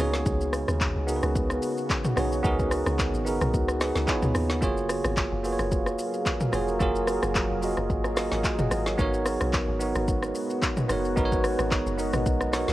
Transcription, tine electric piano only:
Already playing: B3
0.00 D#4 F#4 G#4 C#5
1.06 B3 D#4 F#4 G#4 A#4
1.16 B4
2.15 B3 D#4 F#4 G#4 C#5
2.43 B3 D#4 F#4 G#4 A#4
3.25 B3 D#4 F#4 G#4 A#4
3.79 B3 D#4 F#4 G#4 B4 F#5
4.06 B3 D#4 E4 G#4 C#5 B5
4.15 F4
4.61 A#3 F4 F#4 G#4 C#5
5.43 A#3 F4 F#4 G#4 B4
5.53 C#5
6.52 A#3 F4 F#4 G#4 C#5
6.79 A#3 F4 F#4 G#4 A#4
7.61 A#3 F4 F#4 G#4 D#5
8.16 A#3 F4 F#4 G#4 D#5
8.45 F5 G#5
8.60 D#5 F#5
8.72 D#5
8.87 A#4 C#5
8.98 B3 D#4 F#4 A#4 C#5
9.79 B3 D#4 F#4 A#4 C#5
10.88 B3 D#4 F#4 A#4 C#5
11.16 B3 D#4 F#4 A#4 B4
11.25 C#5
11.97 B3 D#4 F#4 A#4 D#5
12.52 B3 D#4 F#4 A#4 C#5

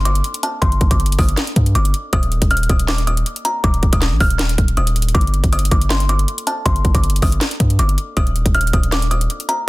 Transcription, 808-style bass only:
Already playing: G1
0.62 G1
0.81 G1
0.91 G1
1.19 G1
1.56 G2
1.75 G1
2.13 D#1
2.42 D#1
2.70 D#1
3.64 D#1
3.83 D#1
3.93 D#1
4.12 A#1
4.21 D#1
4.58 D#1
4.77 D#1
5.15 G1
5.44 G1
5.71 G1
6.66 G1
6.85 G1
6.95 G1
7.22 G1
7.60 G2
7.79 G1
8.17 D#1
8.46 D#1
8.73 D#1

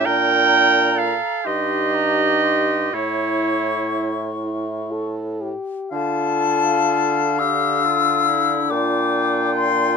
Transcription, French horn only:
0.06 D4
1.46 D#4
2.93 E4
4.44 E4
4.92 A4
5.43 G4
5.92 F4
7.40 D4

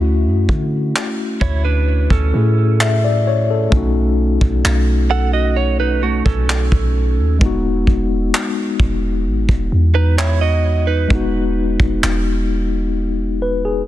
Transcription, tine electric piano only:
Already playing: A3 C#4 E4 F#4
2.33 A3 C#4 E4 G#4
2.81 E5
3.04 D5
3.27 C#5
3.51 A4
3.70 A3 C#4
3.75 D#4 F#4
7.39 G#3 B3
7.44 D#4 F#4
11.08 G#3 B3
11.13 D#4 F#4
13.42 B4
13.65 G#4

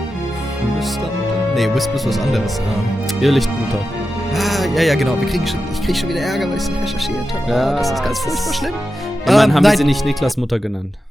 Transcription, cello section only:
0.12 F3
0.59 G#3
1.07 F#3
1.55 E3
2.02 G3
2.97 A#3
3.92 G#3
4.39 F3
4.87 G3
5.82 G#3
7.76 F#2
8.24 F#2
8.72 G#2
9.19 G#2
9.66 C#3
10.13 C#3

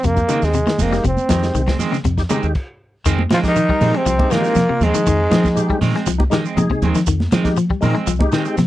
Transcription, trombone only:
0.06 A#3
0.44 G#3
0.82 A#3
1.07 C4
3.34 F4
3.48 D#4
3.97 C4
4.31 A#3
4.84 G#3

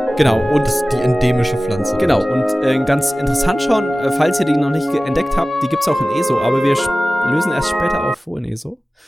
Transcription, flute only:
Already playing: D#5
0.11 C#5
0.93 D#5
1.34 C#5
1.80 C5
2.25 D#5
2.75 F5
5.90 C6
6.78 A#5
7.65 G#5

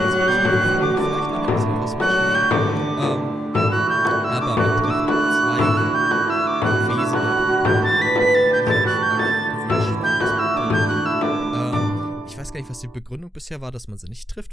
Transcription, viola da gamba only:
0.10 F#3
0.29 G3
0.45 F#3
0.64 E3
0.80 D3
0.98 D3
1.99 F#3
2.51 D3

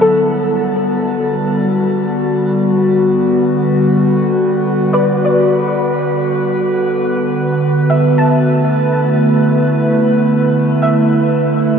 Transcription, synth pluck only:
Already playing: C#5 E5 F#5
0.01 A4
4.93 B4 D5
5.25 D5
7.90 E5
8.18 A5
10.82 E5

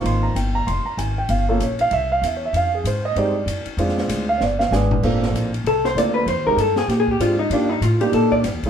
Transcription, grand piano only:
Already playing: A#3 C4 D#4 F4
0.06 C6
0.23 A#5
0.36 G5
0.55 A#5
0.67 C6
0.86 A#5
0.98 G#5
1.18 G5
1.30 F5
1.49 A#3 C#4 F4 A4
1.63 C#5
1.81 F5
1.93 E5
2.12 F5
2.26 E5
2.37 C#5
2.45 E5
2.56 F5
2.75 G#4
2.87 C5
3.05 D#5
3.17 G#3 C4 D#4 G4 D5
3.79 G#3 C4 D4 F4
4.29 F5
4.38 C#5
4.42 D5
4.59 F5
4.73 G#3 B3 D4 G#4 G#5
5.03 A#3 C4 D4 F4 A4
5.96 A#3 C4 D4 F4 A4
6.46 G#3 C4 D#4 G4 A#4
7.20 G#3 C4 D4 F4 G4
7.52 A#3 D4 D#4 F4 G4
8.00 A#3 D4 D#4 F4 G4
8.66 A3 C#4 D#4 F4 G#4

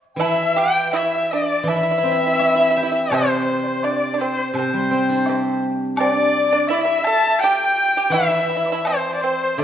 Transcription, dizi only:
0.14 G5
0.21 E5
0.58 G5
0.95 E5
1.30 D5
1.67 E5
3.11 C5
3.62 D5
3.66 C5
3.83 D5
3.90 C5
3.96 D5
4.17 C5
4.54 C5
5.97 D5
6.67 E5
6.82 E5
7.40 G5
8.06 G5
8.12 E5
8.65 D5 C6 D6
8.72 G5 A5
8.79 D5 E5
8.84 C5
9.59 D5

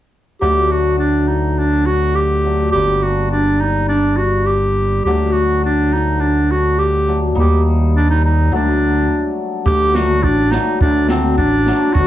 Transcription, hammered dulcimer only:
0.41 F#3 A3 D4
2.44 F#3 A3 D4
2.74 G3 A#3 D4
5.07 F#3 A3 D4
7.08 F#3 A3 D4
7.35 G3 A#3 D#4
8.52 F#3 A3 D4
9.96 F#3 A3 D4
10.53 F#3 A3 D4
11.11 F#3 A3 D4
11.68 F#3 A3 D4

